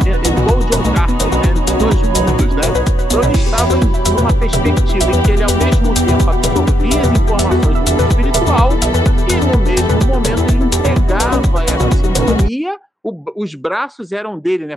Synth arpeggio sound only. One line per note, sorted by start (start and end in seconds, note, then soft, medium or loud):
0.01 0.08 B3 loud
0.13 0.23 B4 medium
0.25 0.31 B4 medium
0.37 0.41 F#4 medium
0.48 0.52 F#4 medium
0.61 0.67 D#4 medium
0.72 0.79 B4 medium
0.85 0.94 A3 medium
0.96 1.03 F#4 medium
1.08 1.15 B3 medium
1.20 1.27 B4 medium
1.32 1.36 F#4 medium
1.44 1.48 F#4 medium
1.56 1.62 D#4 medium
1.68 1.77 F#4 medium
1.80 1.89 A3 medium
1.91 1.98 F#4 medium
2.04 2.13 A3 medium
2.15 2.25 D#5 medium
2.27 2.31 F#4 medium
2.39 2.43 D#4 loud
2.51 2.58 C#4 medium
2.63 2.73 F#4 loud
2.75 2.79 B4 loud
2.87 2.91 B4 loud
2.99 3.03 B4 medium
3.10 3.17 B3 medium
3.23 3.29 B4 loud
3.34 3.38 E4 medium
3.46 3.53 G4 medium
3.58 3.65 E5 medium
3.70 3.74 F#4 loud
3.82 3.88 E4 loud
3.94 4.03 E5 medium
4.05 4.12 E5 medium
4.18 4.22 B4 medium
4.29 4.33 B4 medium
4.42 4.48 G4 medium
4.53 4.60 E5 medium
4.65 4.75 D4 medium
4.77 4.84 B4 medium
4.89 4.96 E4 medium
5.01 5.07 E5 medium
5.13 5.17 B4 medium
5.25 5.29 B4 medium
5.37 5.43 G4 medium
5.48 5.58 B4 medium
5.61 5.70 D4 medium
5.72 5.79 B4 medium
5.84 5.94 D4 medium
5.96 6.06 G5 medium
6.08 6.12 B4 medium
6.20 6.24 G4 loud
6.32 6.38 F#4 medium
6.44 6.54 B4 medium
6.56 6.65 D4 medium
6.67 6.74 B4 medium
6.80 6.89 D4 medium
6.91 7.01 E5 medium
7.03 7.07 B4 medium
7.15 7.19 E4 medium
7.27 7.34 G4 medium
7.39 7.46 E5 medium
7.51 7.55 F#4 loud
7.63 7.69 E4 loud
7.75 7.84 E5 medium
7.87 7.93 E5 medium
7.99 8.03 B4 medium
8.11 8.14 B4 medium
8.23 8.29 G4 medium
8.34 8.41 E5 medium
8.47 8.56 D4 medium
8.58 8.65 B4 medium
8.70 8.77 E4 medium
8.82 8.89 E5 medium
8.94 8.98 B4 medium
9.06 9.10 B4 medium
9.18 9.24 G4 medium
9.30 9.39 B4 medium
9.42 9.51 D4 medium
9.53 9.60 B4 medium
9.66 9.75 D4 medium
9.77 9.87 G5 medium
9.89 9.93 B4 medium
10.01 10.05 G4 loud
10.13 10.19 F#4 medium
10.25 10.29 C#5 medium
10.37 10.43 E4 medium
10.49 10.58 E4 medium
10.61 10.67 E4 medium
10.72 10.76 G4 medium
10.85 10.94 C#5 loud
10.96 11.00 B3 medium
11.08 11.15 D#4 medium
11.20 11.27 B4 medium
11.32 11.36 C#4 loud
11.44 11.50 B3 loud
11.56 11.65 B4 medium
11.68 11.74 B4 medium
11.80 11.84 F#4 medium
11.91 11.95 F#4 medium
12.04 12.10 D#4 medium
12.15 12.22 B4 medium
12.27 12.37 A3 medium
12.39 12.46 F#4 medium